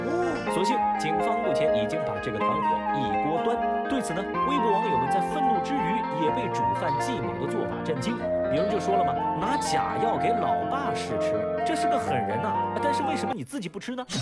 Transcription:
Already playing: A#2 F3 D4 F4 A#4
0.00 A#3
0.22 C4
0.35 D4
0.47 G#3 C5 A#5
0.71 D#4 G#5
0.95 G#4 G5
1.19 C5 F5
1.43 A#3 D#5
1.68 G#4
1.92 D#4
2.16 G#4
2.39 G#3 C5 C6
2.62 D#4 A#5
2.86 G#4 G#5
3.10 G5
3.14 C5
3.34 A#3 F5
3.62 G#4
3.85 D#4
4.10 G#4
4.33 F3 G4 C6
4.57 A3 A#5
4.69 A5
4.82 C4
5.06 G4 G5
5.31 A3
5.55 C4
5.78 A3 A5
6.02 C4 A#5
6.27 A#2 F4
6.52 A#3
6.75 C4
6.88 D4
6.99 F4
7.23 F3
7.48 D4
7.72 A#3
7.96 C4
8.09 D4
8.20 F2 D#5
8.44 G3
8.57 A3
8.68 D#3 F5
8.92 A3
9.16 D#3 A5
9.41 G3
9.54 A3
9.65 D#4 G5
9.89 A3
10.13 F2 F5
10.37 A3
10.62 D#3
10.86 A3
11.10 D#3 D#5
11.34 A3
11.58 D#4 F5
11.83 A3
12.06 G2 G5
12.30 A#3 A5
12.54 F3 A#5
12.79 A#3
13.02 F3 G5
13.27 A#3

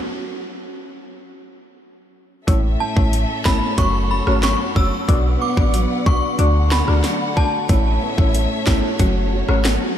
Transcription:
Already playing: F#3 F#4
2.47 A1 A2 A3 C#4 E4 A4 C#5 E5, kick, closed hi-hat
2.80 C#4 A5
2.96 A1 A3 C#4 E4 C#5, kick
3.13 A3, closed hi-hat
3.45 G#1 A3 C#4 E4 C#5 B5, kick, snare
3.78 F#1 F#2 F#3 A3 C#4 F#4 C#5 C#6, kick, closed hi-hat
4.11 C#4 B5
4.27 G#1 A3 C#4 F#4 C#5, cross-stick
4.43 F#3 C#6, snare, closed hi-hat
4.76 F#1 A3 C#4 F#4 C#5 E6, kick
5.08 B1 B2 B3 D4 F#4 B4 D5 F#5, kick, closed hi-hat
5.41 B3 D6
5.57 A1 B3 D4 F#4 D5, kick
5.74 F#3, closed hi-hat
6.06 B1 B3 D4 F#4 D5 C#6, kick
6.39 D2 D3 A3 D4 F#4 A4 D5 F#5, closed hi-hat
6.72 D4 B5, snare
6.87 D2 A3 D4 F#4 D5, cross-stick
7.04 F#3, snare, closed hi-hat
7.36 A3 D4 F#4 D5 A5, kick
7.69 A1 A2 A3 C#4 E4 C#5 E5, kick, closed hi-hat
8.02 B3
8.18 A1 A3 C#4 E4 C#5, kick
8.35 A3, closed hi-hat
8.67 G#1 A3 C#4 E4 C#5, kick, snare
8.99 F#1 F#3 A3 C#4 F#4 C#5, kick, closed hi-hat
9.33 F#4
9.49 G#1 A3 C#4 F#4 C#5, cross-stick
9.65 A3, snare, closed hi-hat

